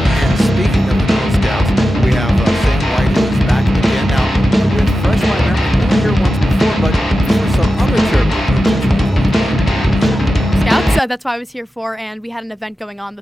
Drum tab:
CC |x---------------|----------------|----------------|----------------|
RD |----b---b---b---|b---b---b---b---|b---b---b---b---|b---b---b-------|
SD |----o-------o---|----o-------o---|----o-------o---|----o-------o---|
FT |----------------|----------------|----------------|--------------o-|
BD |o-oo---oo-oo---o|o-oo---oo-oo--o-|--oo---oo-oo---o|o-oo---oo-oo----|

CC |----------------|----------------|----------------|----------------|
RD |b---b---b---b---|b---b---b---b---|b---b---b---b---|b---b---b---b---|
SD |----o-------o---|----o-------o---|----o-------o---|----o-------o---|
FT |----------------|----------------|----------------|----------------|
BD |--oo---oo-oo---o|o-oo---oo-oo--o-|--oo---oo-oo---o|o-oo---oo-oo--o-|